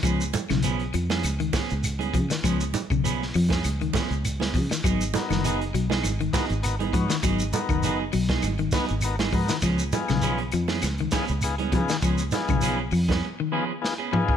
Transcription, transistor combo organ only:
X:1
M:4/4
L:1/16
Q:"Swing 16ths" 1/4=100
K:C#mix
V:1 name="Transistor combo organ"
z16 | z16 | z2 [B,DFA]3 z4 z [B,DFA]2 [B,DFA]2 [B,DFc]2 | z2 [B,DFA]3 z4 z [B,DFB]2 [B,DFA]2 [B,DFA]2 |
z2 [B,DEG]3 z4 z [B,DEG]2 [B,DEG]2 [B,DEG]2 | z2 [B,DEG]3 z4 z [B,DEG]2 [B,DEG]2 [B,DEG]2 |]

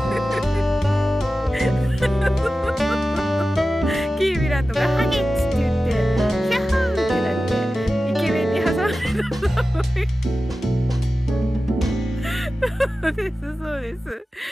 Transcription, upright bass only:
X:1
M:3/4
L:1/8
Q:"Swing" 1/4=153
K:Ador
V:1 name="Upright bass" clef=bass
A,,,2 F,,,2 G,,,2 | A,,,2 B,,,2 C,,2 | E,,2 D,,2 G,,2 | E,,2 D,,2 C,,2 |
B,,,2 A,,,2 E,,,2 | B,,,2 ^C,,2 D,,2 | F,,2 A,,2 ^G,,2 | F,,2 E,,2 ^C,,2 |
B,,,4- B,,, F,, | B,,,6 | A,,,6- | A,,,6 |]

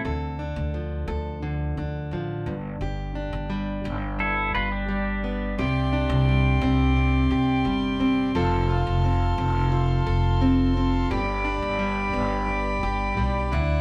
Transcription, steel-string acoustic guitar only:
X:1
M:4/4
L:1/8
Q:1/4=87
K:Gmix
V:1 name="Steel-string acoustic guitar"
[D,A] D F, A D, D F, G,, | [G,,G] D G, G G,, D G, B, | [C,G] D G, C C, G G, C | [F,A] F C C F, A C C |
[G,,G] D G, B, G,, G G, D, |]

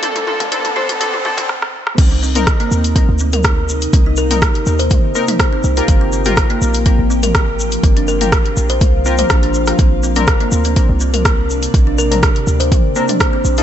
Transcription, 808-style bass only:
X:1
M:4/4
L:1/16
Q:1/4=123
K:Cdor
V:1 name="808-style bass" clef=bass
F,,,4- F,,, z A,,,3 z6 z | C,,4- C,, z E,,3 D,,6- D,, | C,,4- C,, z E,,3 z4 z C,, z | G,,,4- G,,, z B,,,3 A,,,6- A,,, |
G,,,4- G,,, z B,,,2 C,,4 B,,,4 | B,,,4- B,,, z D,,3 C,,6- C,, | B,,,4- B,,, z D,,3 z4 z B,,, z |]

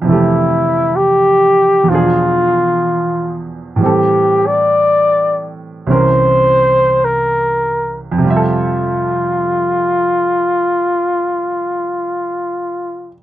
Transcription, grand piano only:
X:1
M:4/4
L:1/8
Q:"Swing" 1/4=55
K:F
V:1 name="Grand piano" clef=bass
[F,,C,E,A,G]4 [E,,=B,,F,D^G]4 | [A,,E,G,CA]4 [C,,C,E,_DB]4 | [F,,C,G,Ae]8 |]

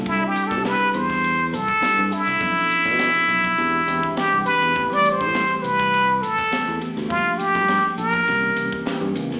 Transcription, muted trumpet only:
X:1
M:4/4
L:1/8
Q:"Swing 16ths" 1/4=102
K:C
V:1 name="Muted trumpet"
(3E G A B c2 A2 E- | E6 G B- | (3B d c- c B2 A2 z | F G2 _B3 z2 |]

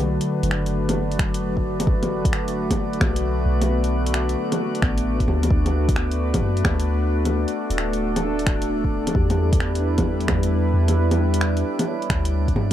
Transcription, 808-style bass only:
X:1
M:4/4
L:1/16
Q:"Swing 16ths" 1/4=132
K:Bm
V:1 name="808-style bass" clef=bass
B,,, z2 F,,,12- F,,,- | F,,,8- F,,,2 B,,,4 B,,,2- | B,,,6 z4 A,,,4 D,,2 | D,,8 F,,2 D,,6- |
D,, z2 D,,,12- D,,, | E,,8- E,,2 E,,4 E,,2- | E,,6 z4 D,,4 G,,2 |]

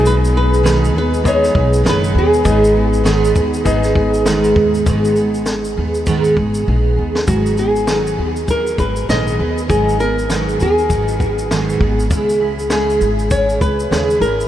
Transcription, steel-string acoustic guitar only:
X:1
M:4/4
L:1/8
Q:"Swing 16ths" 1/4=100
K:G#m
V:1 name="Steel-string acoustic guitar"
[B,,D,G,B,DG] [G,B,DG] [B,,D,G,B,DG] [G,B,DG] [G,B,DG] [G,B,DG] [B,,D,G,B,DG]2 | [G,,D,G,B,DG] [G,B,DG] [G,,D,G,B,DG] [G,B,DG] [G,B,DG] [G,B,DG] [G,,D,G,B,DG]2 | [G,,D,G,B,DG] [G,B,DG]2 [G,B,DG] [G,,D,G,B,DG] [G,B,DG] [G,B,DG] [G,B,DG] | [G,,D,F,B,DG] [F,B,DG] [G,,D,F,B,DG] [F,B,DG] [F,B,DG]2 [G,,D,F,B,DG] [F,B,DG] |
[G,,D,F,B,DG] [F,B,DG] [G,,D,F,B,DG] [F,B,DG] [F,B,DG]2 [G,,D,F,B,DG] [F,B,DG] | [C,G,CEG] [CEG] [C,G,CEG] [CEG] [G,CEG]2 [C,G,CEG] [CEG] |]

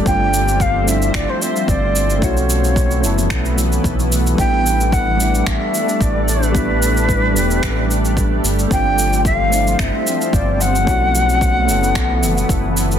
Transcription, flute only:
X:1
M:4/4
L:1/16
Q:1/4=111
K:Glyd
V:1 name="Flute"
g4 =f2 e2 d =c e2 d4 | c12 z4 | g4 f4 e4 d2 B2- | B12- B2 z2 |
g4 =f4 e4 d2 ^f2- | f12- f2 z2 |]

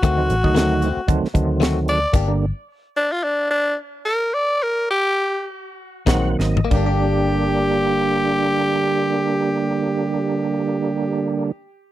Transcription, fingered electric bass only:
X:1
M:4/4
L:1/16
Q:"Swing 16ths" 1/4=100
K:Gm
V:1 name="Fingered electric bass" clef=bass
D,,2 A,,, D,,4 z D,, z D,,6 | G,,,3 z12 z | z12 B,,,2 _A,,,2 | G,,,16- |
G,,,16 |]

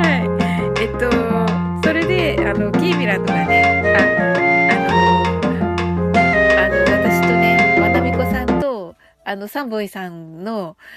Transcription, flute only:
X:1
M:4/4
L:1/8
Q:1/4=167
K:Fm
V:1 name="Flute"
z8 | z8 | z2 g f2 e2 d | f2 g b2 z3 |
z2 f e2 d e f- | f6 z2 |]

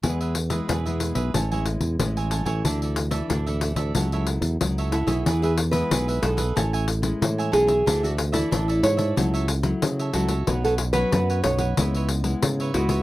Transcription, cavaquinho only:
X:1
M:4/4
L:1/16
Q:1/4=92
K:E
V:1 name="Cavaquinho"
[EGBe] [GBe] z [GBe] [EGBe] [GBe]2 [GBe] [Aceg] [ceg] z3 [ceg] [Aceg] [ceg] | [=DA=de] [Ade] z [Ade] [DAde] [Ade]2 [Ade] [FAce] [Ace] z3 [Ace] [FAce] [Ace] | [EGBe] [GBe] z [GBe] [EGBe] [GBe]2 [GBe] [Aceg] [ceg] z3 [ceg] [Aceg] [ceg] | [=DA=de] [Ade] z [Ade] [DAde] [Ade]2 [Ade] [FAce] [Ace] z3 [Ace] [FAce] [Ace] |
[FBcf] [Bcf] z [Bcf] [FBcf] [Bcf]2 [Bcf] [EBce] [Bce] z3 [Bce] [EBce] [Bce] |]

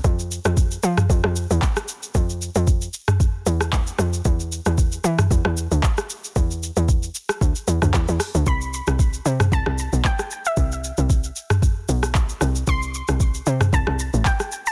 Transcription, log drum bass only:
X:1
M:4/4
L:1/16
Q:"Swing 16ths" 1/4=114
K:C
V:1 name="Log drum bass" clef=bass
F,,3 F,,3 F,2 F,, F,,2 E,, z4 | F,,3 F,,3 z4 E,,4 F,,2 | E,,3 E,,3 E,2 E,, E,,2 D,, z4 | E,,3 E,,3 z2 D,, z E,, D,, E,, E,, z D,, |
C,,3 C,,3 C,2 C,, C,,2 B,,, z4 | C,,3 C,,3 z4 B,,,4 C,,2 | C,,3 C,,3 C,2 C,, C,,2 A,,, z4 |]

